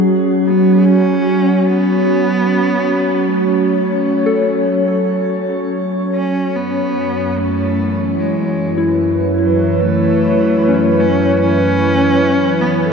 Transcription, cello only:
\new Staff \with { instrumentName = "Cello" } { \time 4/4 \key fis \minor \tempo 4 = 74 r8 b8 cis'4 b2 | a2. r8 cis'8 | b4 a4 gis4 r8 fis8 | a4. cis'8 cis'4. b8 | }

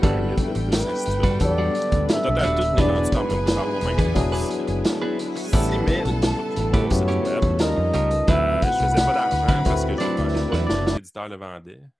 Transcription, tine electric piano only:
\new Staff \with { instrumentName = "Tine electric piano" } { \time 4/4 \key g \major \tempo 4 = 87 << { r1 | r1 | r1 | r2 r8 <d' d''>4 <d' d''>8 | } \\ { <g b d' a'>4. r8 <fis g b d' a'>4. r8 | <fis b d' e' g' gis'>4. r8 <fis b d' e' gis'>4. r8 | <g b cis' e' a'>4. r8 <b cis' e' fis' g'>4 <g des' ees' f' bes'>4 | <a c' e' fis' b'>4. r8 <a c' e' fis' b'>4. r8 | } >> }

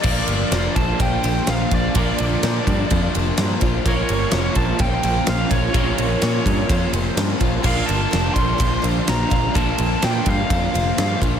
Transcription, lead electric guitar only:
\new Staff \with { instrumentName = "Lead electric guitar" } { \time 4/4 \key bes \lydian \tempo 4 = 126 d''4. a''8 g''4 f''8 d''8~ | d''2~ d''8 r4. | des''4. a''8 g''4 f''8 des''8~ | des''2~ des''8 r4. |
f''8 a''4 c'''4 r8 bes''4 | a''4 g''8 f''2 r8 | }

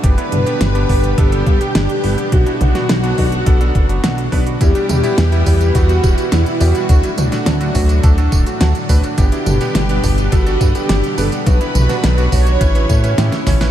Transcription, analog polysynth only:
\new Staff \with { instrumentName = "Analog polysynth" } { \time 4/4 \key g \lydian \tempo 4 = 105 b'2 g'2 | fis'8 fis'2. r8 | g'2 fis'4 e'8 fis'8~ | fis'4 r2. |
g'2 fis'8. g'8. a'8 | b'4. cis''2 r8 | }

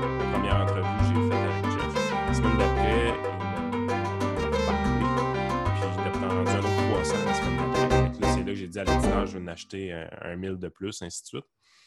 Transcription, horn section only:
\new Staff \with { instrumentName = "Horn section" } { \time 4/4 \key g \minor \tempo 4 = 187 <ees' g'>8 <d' f'>4 <ees' g'>4 r4. | <d' f'>8 <ees' g'>8 <d' a'>8 <g' bes'>8 <a' c''>8 <g' bes'>4 <g' bes'>8 | <ees' g'>8 <d' f'>4 <ees' g'>4 r4. | <d' f'>8 <ees' g'>4 <g' bes'>8 <a' c''>8 <g' bes'>4 <g' bes'>8 |
<ees' g'>8 <d' f'>4 <ees' g'>4 r4. | <d' f'>8 <ees' g'>4 <g' bes'>8 <a' c''>8 <g' bes'>4 <ees' g'>8 | <ees' g' c''>8 <ees' g' c''>8 r8 <ees' g' c''>8 r4. <ees' g' c''>8 | r1 | }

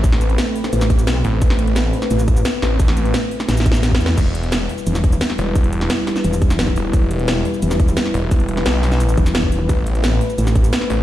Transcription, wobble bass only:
\new Staff \with { instrumentName = "Wobble bass" } { \clef bass \time 4/4 \key e \minor \tempo 4 = 174 r2 a,,4 b,,8 r8 | r2 a,,4 r4 | r2 a,,4 a,,8 e,8 | r2 e,,4 r4 |
r2 e,,4 f,,8 r8 | r2 e,,4 r4 | r2 r8 e,,4. | r2 a,,4 r4 | }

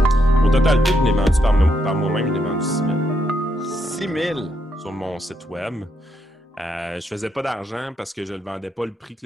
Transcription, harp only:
\new Staff \with { instrumentName = "Harp" } { \time 4/4 \key ees \lydian \tempo 4 = 148 <c' ees' g' ees'' g''>4 c''8 g'8 ees'8 c'8 g''8 ees''8 | f''4 a'8 f'8 ees'8 a8 f''8 ees''8 | f''4 a'8 f'8 ees'8 a8 f''8 ees''8 | g''4 c''8 g'8 ees'8 c'8 g''8 ees''8 |
g''4 c''8 g'8 ees'8 c'8 g''8 ees''8 | }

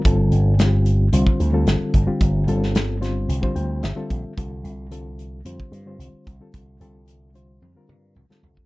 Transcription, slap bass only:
\new Staff \with { instrumentName = "Slap bass" } { \clef bass \time 4/4 \key c \mixolydian \tempo 4 = 111 g,,8 g,,4. c,16 r16 d,8 g,,16 r16 g,,16 r16 | g,,8 g,,4. c,16 r16 d,8 g,,16 r16 bes,,16 r16 | c,8 c,4. f,16 r16 g,8 c,16 r16 c,16 r16 | c,8 c,4. f,16 r16 g,8 c,16 r16 c,16 r16 | }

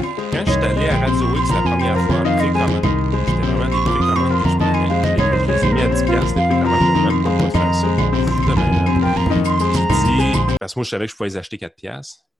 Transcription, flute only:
\new Staff \with { instrumentName = "Flute" } { \time 4/4 \key bes \dorian \tempo 4 = 204 r4. des''8 c''8 ees''8 g''8 c'''8 | des'''8 c'''8 bes''8 aes''8 g''8 bes'8 des''8 f''8 | ees''8 aes''8 r2. | r8 des'''8 d'''8 ees'''8 des'''8 c'''8 bes''8 a''8 |
aes''8 f''8 ees''8 des''8 c''8 des''8 \tuplet 3/2 { c''8 bes'8 c''8 } | des''8 f'8 r8 f''4 bes''4. | r8 f''4 bes''4. r4 | c'''4 aes''4. g''8 bes''8 r8 |
c'''4 bes''4. aes''8 c'''8 r8 | }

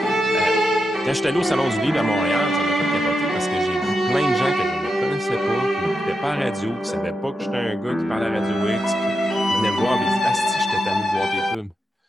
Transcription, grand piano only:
\new Staff \with { instrumentName = "Grand piano" } { \time 4/4 \key g \major \tempo 4 = 64 c,8 <g e' c''>8 <g e' c''>8 <g e' c''>8 d,8 <g d' b'>8 d,8 <fis d' c''>8 | g,8 <g d' b'>8 <g d' b'>8 <g d' b'>8 d,8 <g d' b'>8 <g d' b'>8 <g d' b'>8 | \key e \minor e,16 g16 b'16 e''16 b''16 e''16 g'16 b'16 b,16 g16 b'16 e''16 b''16 e''16 g'16 b'16 | }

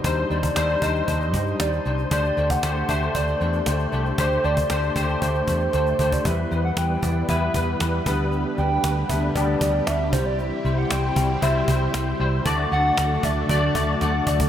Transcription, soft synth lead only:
\new Staff \with { instrumentName = "Soft synth lead" } { \time 4/4 \key d \mixolydian \tempo 4 = 116 c''8 d''8 d''8 ees''8 ees''4 d''8. r16 | d''8. fis''8. e''8 d''4. r8 | c''8 d''8 d''4 c''4. c''16 d''16 | e''8. fis''16 g''4 e''4. r8 |
r8 g''4 e''8 d''8 d''8 e''8 c''16 d''16 | e''8. fis''16 g''4 e''4. r8 | r8 fis''4 e''8 d''8 e''8 fis''8 d''8 | }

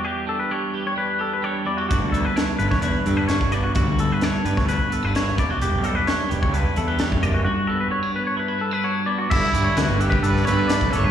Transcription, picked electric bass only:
\new Staff \with { instrumentName = "Picked electric bass" } { \clef bass \time 4/4 \key g \lydian \tempo 4 = 130 r1 | g,,16 d,8 r8. g,,16 e,8 r16 g,8. g,,8. | d,16 d,8 r8. g,16 d,8 r8 g,,8. e,,16 r16 | e,,16 b,,8 r8. e,,16 cis,8 r16 e,8. fis,,8. |
r1 | g,,16 r16 g,16 r16 d,16 g,,8 r16 g,8 g,8. b,,16 g,,16 g,16 | }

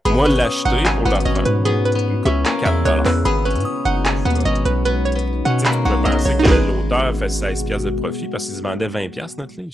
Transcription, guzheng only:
\new Staff \with { instrumentName = "Guzheng" } { \time 4/4 \key gis \minor \tempo 4 = 150 b8 cis'8 r8 dis'4 b8 cis'8 r8 | b8. b8. cis'8 ais8 gis4. | b8 cis'8 r8 dis'4 b8 cis'8 r8 | b8. b8. cis'8 ais8 gis8 fis8 r8 |
gis2. r4 | r1 | }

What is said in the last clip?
moi, l'acheter pour le revendre, là, il me coûte 4 C'est bon. Fait que, tu pourrais penser que l'auteur fait 16 pièces de profit parce qu'il se vendait 20 pièces notre livre.